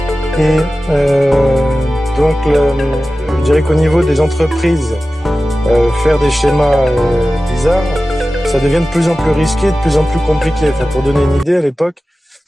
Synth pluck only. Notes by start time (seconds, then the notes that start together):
0.09 A4
0.23 A4
0.33 B4
0.47 B4
0.58 A4
2.54 B4
2.79 C#5
2.93 B4
3.53 F#4
3.67 A4
4.02 F#4
4.51 E4
6.48 B4
6.73 C#5
6.87 B4
7.96 A4
8.10 A4
8.20 B4
8.34 B4
8.45 A4
10.41 B4
10.66 C#5
10.80 B4